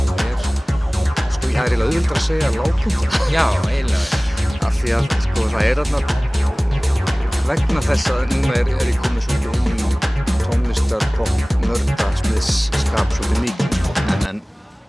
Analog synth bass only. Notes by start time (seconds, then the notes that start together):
Already playing: C#2
0.44 C#2
0.93 C#2
1.42 C#2
1.91 C#2
2.41 C#2
2.90 C#2
3.39 C#2
3.88 C#2
4.37 C#2
4.87 C#2
5.36 C#2
5.85 G#1
6.34 C#2
6.83 C#2
7.32 C#2
7.81 C#2
8.31 C#2
8.80 C#2
9.29 C#2
9.78 C#2
10.28 C#2
10.77 C#2
11.26 C#2
11.75 C#2
12.24 C#2
12.73 C#2
13.23 C#2
13.72 G#1
14.21 C#2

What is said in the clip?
Hún er, sko, ég er eiginlega auðvildar að segja lágpundarna. Já, eiginlega. Af því að, sko, það er þarna vegna þess að núna er, er ég komin svolítið inn í tónlistar, pop, nörda, smiðsskap svolítið mikinn, sko, en, en, en